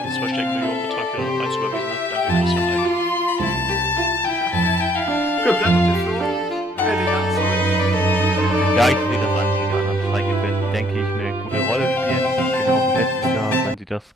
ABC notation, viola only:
X:1
M:4/4
L:1/8
Q:1/4=106
K:Am
V:1 name="Viola"
z2 E2 z2 E2 | [K:Ddor] z2 F2 z2 E2 | z2 D2 z2 D2 | _E2 E2 E4 |
D2 G F E D G F | C C C C C C C C |]